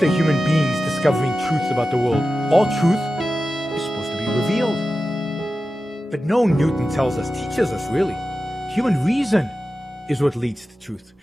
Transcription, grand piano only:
Already playing: B2 F#3 D#4 F#4
0.08 F#3
1.10 F#4
2.12 C#3
2.65 G#3
3.18 E4
3.71 G#4
4.27 G#3
5.39 G#4
6.49 B1 F#2 D#3
6.55 C#4 F#4 B4

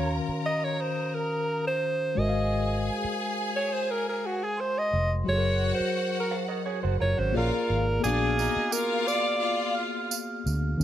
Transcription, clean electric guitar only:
6.31 C5 F5
6.48 A#4 D#5
6.66 G#4 C#5
6.83 F#4 C5
7.00 F4 A#4
7.17 C#4 F#4

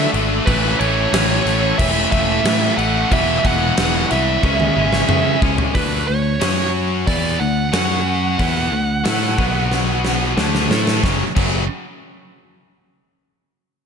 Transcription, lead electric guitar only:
0.46 B4
0.79 C#5
1.78 E5
2.12 E5
2.77 F#5
3.13 E5
3.39 E5
3.46 F#5
4.12 E5
5.75 B4
6.08 C#5
7.07 D5
7.40 F#5

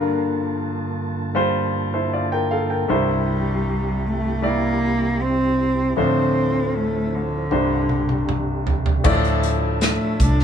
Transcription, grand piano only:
Already playing: G2 D3 G3 F4 A#4
1.35 G3 F4 C5
1.94 E4 C5
2.13 F4 D5
2.32 A#4 G5
2.51 A4 F5
2.70 A#4 G5
2.88 C2 G2 G3 E4 C5
4.42 G3 E4 D5
5.97 D2 A2 F3 D4 C5
7.51 C2 G2 G3 D4 C5
9.04 A2 F3 E4 D5

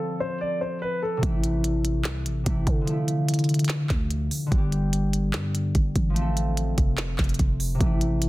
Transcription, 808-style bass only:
1.23 A1
2.05 C2
2.26 A1
2.46 A1
2.67 D3
3.90 D2
4.52 G1
5.34 G2
5.75 G1
5.96 A1
6.78 F1
7.19 F1
7.39 F1
7.81 A1

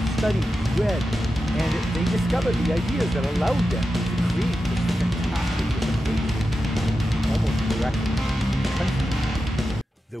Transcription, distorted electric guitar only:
0.07 D2 A2
0.18 D2 A2
0.42 D2 A2
0.53 D2 A2
0.66 D2 A2
0.89 D2 A2
1.01 D2 A2
1.13 D2 A2
1.37 D2 A2
1.48 D2 A2
1.60 A#2 F3 A#3
1.84 A#2 F3
1.95 A#2 F3
2.07 A#2 F3
2.30 A#2 F3
2.42 A#2 F3
2.53 A#2 F3
2.77 A#2 F3
2.88 A#2 F3
3.00 A#2 F3
3.23 A#2 F3
3.35 A#2 F3
3.47 A#2 F3
3.70 A#2 F3
3.83 A#2 F3
3.94 A#2 F3
4.18 A#2 F3
4.30 A#2 F3
4.41 A#2 F3
4.65 A#2 F3
4.76 A#2 F3
4.88 A#2 F3
5.12 A#2 F3
5.24 A#2 F3
5.35 D2 A2 D3
5.59 D2 A2
5.71 D2 A2
5.82 D2 A2
6.05 D2 A2
6.17 D2 A2
6.29 D2 A2
6.52 D2 A2
6.65 D2 A2
6.76 D2 A2
7.00 D2 A2
7.12 D2 A2
7.24 D2 A2
7.48 D2 A2
7.59 D2 A2
7.71 D2 A2
7.94 D2 A2
8.06 D2 A2
8.17 C3 G3 C4
8.41 C3 G3
8.53 C3 G3
8.64 F2 C3 F3
8.88 F2 C3
8.99 F2 C3
9.12 D2 A2 D3
9.35 D2 A2
9.47 D2 A2
9.58 D2 A2

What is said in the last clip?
studied, they read, and they discovered the ideas that allowed them to create this fantastic, this amazing, this almost miraculous country that